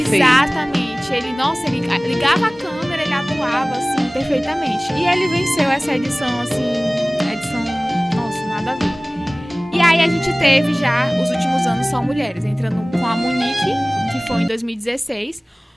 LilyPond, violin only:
\new Staff \with { instrumentName = "Violin" } { \time 7/8 \key f \mixolydian \tempo 4 = 130 a'8 g'4 g'4 a'4 | bes'2 c''8 d''4 | ees''8 g''4 f''8 ees''8 g''4 | a''8 c'''4 bes''8 bes'8 d''4 |
ees''4. f''4 g''4 | a''2~ a''8 r4 | r8 f''4 ees''8 d''8 ees''4 | g''4 r2 r8 |
f''4 aes''8 g''4 f''4 | }